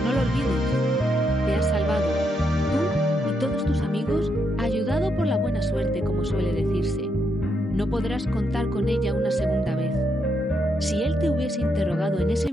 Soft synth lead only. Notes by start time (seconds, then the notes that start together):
0.45 A#4
0.72 C5
1.00 D#5
1.84 D5
2.41 D5
2.68 D5
4.07 G#4
4.35 A#4
4.61 C5
4.89 D#5
5.44 D5
5.73 C5
6.01 G#4
6.28 G4
8.55 G4
8.82 A#4
9.11 C5
9.39 D#5
9.94 D5
10.23 C5
10.51 D#5
10.78 D5
12.19 A#4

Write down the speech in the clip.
no lo olvides. Te has salvado, tú y todos tus amigos, ayudado por la buena suerte, como suele decirse. No podrás contar con ella una segunda vez. Si él te hubiese interrogado en ese